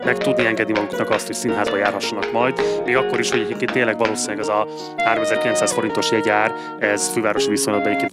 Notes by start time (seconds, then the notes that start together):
0.02 F#3 A#3 G#4 C#5
0.21 D#5, clap
0.39 C#5, clap
0.56 D#5
0.75 C#5, clap
0.93 A#3 B4
1.11 A#4, clap
1.32 A#3
1.48 A#2 A#4
1.66 D5, clap
1.86 clap
2.03 A#4
2.21 G#4, clap
2.40 F3 A#4
2.58 D#3 G#4, clap
2.78 F3
2.85 F#4
2.95 F#3 A#3 F#4 G#4
3.14 clap
3.23 F#4
3.33 F#3 G#4, clap
3.51 G#3 A#4
3.69 A#2 D#4, clap
3.88 A#3
4.05 B2, clap
4.24 D3
4.42 D#3 A#4
4.79 F#4
4.98 A#3 F5
5.16 D#5
5.34 A#3 F#4 A#4
5.52 F#3
5.71 B4
5.89 D#3 A#4
6.27 F#4
6.45 A#3
6.82 A#3 F#4 A#4
7.00 F#3
7.36 C#3 G#4
7.73 D#4 F5
7.92 C#4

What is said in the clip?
meg tudni engedni maguknak azt, hogy színházba járhassanak majd. Még akkor is, hogy egyébként tényleg valószínűleg az a 3900 forintos jegyár, ez fővárosi viszonylatban egyébként